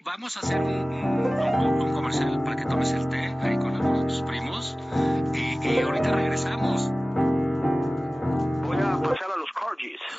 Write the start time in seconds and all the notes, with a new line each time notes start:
0.43 F2 C3
0.48 A#3 D#4
0.54 G4
1.01 C3 G3 D4 F4
1.17 A#4
1.25 C5
1.31 D5
1.38 D#5
1.47 F5
1.53 F2 C3 G5
1.59 D#3 A#3
1.64 G4
2.14 D3 C4 F4 G4
2.66 F2 C3
2.71 A#3 D#4
2.76 G4
3.41 C3 G3 D4 F4
3.80 F2 C3 A#3 D#4
3.85 G4
4.92 F2 C3 A#3
4.96 D#3 G4
5.64 D3 C4 F4 G4 A#4
5.77 C5
5.87 D5
5.96 F2 D#5
6.03 C3 A#3
6.08 D#4 G4
6.60 C3 G3 D4 F4
7.16 F2 C3 D#3 A#3 G4
7.62 D3 C4 F4 G4
8.22 F2 C3
8.27 D#3 A#3
8.33 G4
8.73 D3 C4 F4 G4
9.02 A#4
9.11 C5